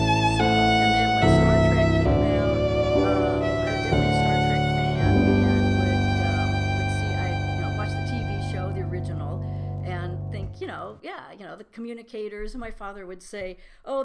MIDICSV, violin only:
0, 0, Header, 1, 2, 480
1, 0, Start_track
1, 0, Key_signature, 1, "major"
1, 0, Tempo, 827586
1, 1195, Time_signature, 3, 2, 24, 8
1, 1196, Tempo, 887574
1, 1676, Tempo, 967742
1, 2156, Tempo, 1077199
1, 3596, Tempo, 1052632
1, 5350, End_track
2, 0, Start_track
2, 0, Title_t, "Violin"
2, 0, Program_c, 0, 40
2, 0, Note_on_c, 0, 81, 73
2, 229, Note_on_c, 0, 78, 78
2, 238, Note_off_c, 0, 81, 0
2, 702, Note_on_c, 0, 76, 63
2, 711, Note_off_c, 0, 78, 0
2, 1189, Note_on_c, 0, 74, 67
2, 1198, Note_off_c, 0, 76, 0
2, 1907, Note_off_c, 0, 74, 0
2, 1913, Note_on_c, 0, 76, 55
2, 2033, Note_on_c, 0, 79, 59
2, 2041, Note_off_c, 0, 76, 0
2, 2162, Note_on_c, 0, 78, 55
2, 2169, Note_off_c, 0, 79, 0
2, 2637, Note_off_c, 0, 78, 0
2, 2640, Note_on_c, 0, 79, 44
2, 4233, Note_off_c, 0, 79, 0
2, 5350, End_track
0, 0, End_of_file